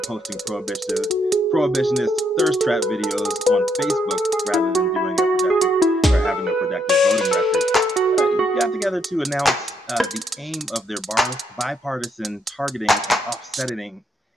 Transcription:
0.04 C#5, closed hi-hat
0.25 closed hi-hat
0.32 B4, closed hi-hat
0.39 closed hi-hat
0.45 A4, closed hi-hat
0.68 B4, closed hi-hat
0.75 closed hi-hat
0.82 closed hi-hat
0.89 A4, closed hi-hat
0.96 closed hi-hat
1.04 closed hi-hat
1.10 F#4, closed hi-hat
1.32 G#4, closed hi-hat
1.53 F#4
1.75 G#4, closed hi-hat
1.96 closed hi-hat
2.07 A4
2.18 G#4, closed hi-hat
2.39 F#4, closed hi-hat
2.46 closed hi-hat
2.54 closed hi-hat
2.61 A4, closed hi-hat
2.82 B4, closed hi-hat
3.03 A4, closed hi-hat
3.11 closed hi-hat
3.18 closed hi-hat
3.25 G#4, closed hi-hat
3.31 closed hi-hat
3.36 closed hi-hat
3.41 closed hi-hat
3.46 B4, closed hi-hat
3.68 closed hi-hat
3.75 closed hi-hat
3.79 A4, closed hi-hat
3.90 G#4, closed hi-hat
4.11 A4, closed hi-hat
4.18 closed hi-hat
4.25 closed hi-hat
4.32 G#4, closed hi-hat
4.39 closed hi-hat
4.47 closed hi-hat
4.54 E4, closed hi-hat
4.75 F#4, closed hi-hat
4.96 E4
5.18 F#4, closed hi-hat
5.39 closed hi-hat
5.50 G#4
5.61 F#4, closed hi-hat
5.82 E4, closed hi-hat
6.04 G#4, kick, snare
6.25 A4
6.47 B4
6.89 C#5, closed hi-hat, crash
7.11 closed hi-hat
7.18 B4, closed hi-hat
7.25 closed hi-hat
7.31 A4, closed hi-hat
7.54 B4, closed hi-hat
7.61 closed hi-hat
7.68 closed hi-hat
7.75 A4, clap, closed hi-hat
7.82 closed hi-hat
7.89 closed hi-hat
7.96 F#4, closed hi-hat
8.18 G#4, closed hi-hat
8.39 F#4
8.61 closed hi-hat
8.82 closed hi-hat
9.04 closed hi-hat
9.25 closed hi-hat
9.32 closed hi-hat
9.39 closed hi-hat
9.47 clap, closed hi-hat
9.68 closed hi-hat
9.89 closed hi-hat
9.97 cross-stick, closed hi-hat
10.04 closed hi-hat
10.11 closed hi-hat
10.16 closed hi-hat
10.22 closed hi-hat
10.27 closed hi-hat
10.32 closed hi-hat
10.54 closed hi-hat
10.61 closed hi-hat
10.68 closed hi-hat
10.76 closed hi-hat
10.97 closed hi-hat
11.04 closed hi-hat
11.11 closed hi-hat
11.18 clap, closed hi-hat
11.25 closed hi-hat
11.32 closed hi-hat
11.39 closed hi-hat
11.61 closed hi-hat
12.04 closed hi-hat
12.25 closed hi-hat
12.47 closed hi-hat
12.68 closed hi-hat
12.89 clap, closed hi-hat
12.97 closed hi-hat
13.04 closed hi-hat
13.11 clap, closed hi-hat
13.32 closed hi-hat
13.54 closed hi-hat, open hi-hat
13.61 closed hi-hat

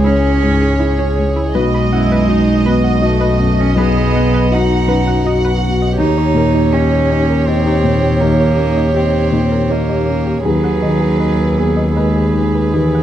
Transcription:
Already playing: C#2 G#2 G#3 G#4
0.04 C#4 E4 C#5
0.43 G#2 C#4
0.62 G#4
0.80 E4 G#4 C#5
0.99 C#4
1.18 G#3
1.36 E4
1.55 B1 G#3 F#4 B4 D#5
1.74 B5
1.92 F#2 E4 F#5
2.12 B4
2.28 D#4 F#4 D#5
2.65 B3 F#4 B4
2.84 F#5
3.02 A3 F#4 D#5
3.21 B4
3.40 F#2
3.58 C#4 D#5
3.77 B1 B3 G#4 B4 D#5
3.97 B5
4.13 B3 F#5
4.34 B4
4.52 D#4 F#4 D#5 F#5
4.87 F#2 B4
5.07 F#5
5.25 F#4 D#5 F#5
5.45 B4
5.62 B3
5.82 D#5
5.98 D#2 D#4 G4 C#5
6.18 C#5
6.34 A#2 A#4
6.54 D#4
6.73 C#4 G4 D#5
7.10 C#4 D#4
7.30 A#4
7.47 C4 G4 D#5
7.66 D#4
7.84 A#2
8.03 G4
8.20 D#2 A#3 D#4
8.40 C#5
8.57 C#4 A#4
8.77 D#4
8.94 C4 G4 D#5
9.32 A#2 D#4
9.52 A#4
9.70 A#3 G4 D#5
9.89 D#4
10.08 C#4
10.26 G4
10.45 D#2 F#3 G#4 B4
10.64 F#5
10.82 D#3 D#5
11.01 G#4
11.19 G#4 B4 D#5
11.56 B3 G#4
11.77 D#5
11.95 G#3 G#4 B4 D#5
12.16 G#4
12.34 D#3
12.55 B4
12.73 D#2 E3 G#4
12.95 F#5

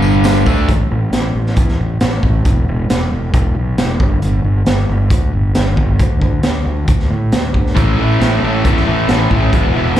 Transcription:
Already playing: G1 G2 D3 G3
0.02 tambourine
0.14 tambourine
0.24 snare, closed hi-hat, tambourine
0.46 D2 D3 A3 D4, kick, tambourine
0.57 tambourine
0.68 A1, kick, closed hi-hat
0.91 A1
1.13 A1, snare, closed hi-hat
1.35 A1
1.46 snare
1.56 E2, kick, closed hi-hat
1.68 snare
1.79 A1
2.01 A1, snare, closed hi-hat
2.23 A1, kick
2.45 E1, kick, closed hi-hat
2.68 E1
2.89 E1, snare, closed hi-hat
3.12 E1
3.34 E1, kick, closed hi-hat
3.55 B1
3.78 E1, snare, closed hi-hat
4.00 G1, kick
4.22 G1, closed hi-hat
4.44 G1
4.66 G1, snare, closed hi-hat
4.89 G1
5.10 D2, kick, closed hi-hat
5.33 G1
5.55 G1, snare, closed hi-hat
5.77 G1, kick
5.99 D2, kick, closed hi-hat
6.21 D2, kick
6.43 D2, snare, closed hi-hat
6.66 D2
6.88 D2, kick, closed hi-hat
6.99 snare
7.11 A2
7.32 D2, snare, closed hi-hat
7.54 D2, kick
7.66 snare
7.74 A1 A2 E3 A3 C#4 E4, kick, closed hi-hat
7.97 A1 A2 E3 A3 C#4 E4
8.20 A1 A2 E3 A3 C#4 E4, snare, closed hi-hat
8.42 A1 A2 E3 A3 C#4 E4
8.64 E2 A2 E3 A3 C#4 E4, kick, closed hi-hat
8.76 snare
8.86 A1 A2 E3 A3 C#4 E4
9.08 A1 A2 E3 A3 C#4 E4, snare, closed hi-hat
9.30 A1 A2 E3 A3 C#4 E4, kick
9.52 E1 E2 B2 E3 G#3 B3 E4, kick, closed hi-hat
9.74 E1 E2 B2 E3 G#3 B3 E4
9.96 E3, snare, closed hi-hat

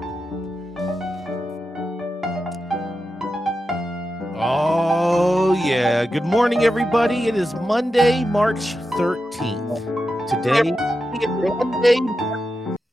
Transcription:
Already playing: F#2 F#3 D4 A4 F#5 G5 A5 A#5
0.02 A5
0.30 F#3 D4 A4
0.76 F#2 D5
0.88 D#5
1.01 F#5
1.26 F#3 D4 A4 D5
1.75 F#3 D4 A4 F#5
1.99 D5
2.23 F2 F5
2.35 D#5
2.46 F5
2.71 G3 D4 B4 G5
3.21 G3 D4 B4 B5
3.34 G#5
3.46 G5
3.69 F2 F5
4.20 G3 D4 B4
4.42 G5
4.53 G#5
4.66 G3 D4 B4 B5
4.78 G#5
4.89 G5
5.13 D#2 C6
5.37 A#5
5.49 G5
5.61 G3 C4 C5 A5
5.73 F5
5.84 G5
6.11 G3 C4 C5
6.32 F5
6.44 D5
6.56 D#2 D#5
6.80 G5
6.92 F5
7.04 G3 C4 C5 D#5
7.54 G3 C4 C5
7.99 E2 G5
8.47 A3 C#4 A4
8.92 A3 C#4 A4 B5
9.39 A2 A5
9.87 A3 C#4 A4
9.97 C#6
10.08 B5
10.20 A5
10.31 A3 C#4 A4 G5
10.66 E5
10.78 D2 F#5
10.89 G5
11.01 A5
11.13 A#5
11.24 F#3 C4 A4 A5
11.48 A#5
11.60 C6
11.73 F#3 C4 A4 A#5
11.96 C6
12.07 A#5
12.19 A2 A5
12.65 F#3 C4 A4

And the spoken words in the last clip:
Oh, yeah. Good morning, everybody. It is Monday, March 13th. Today is Monday.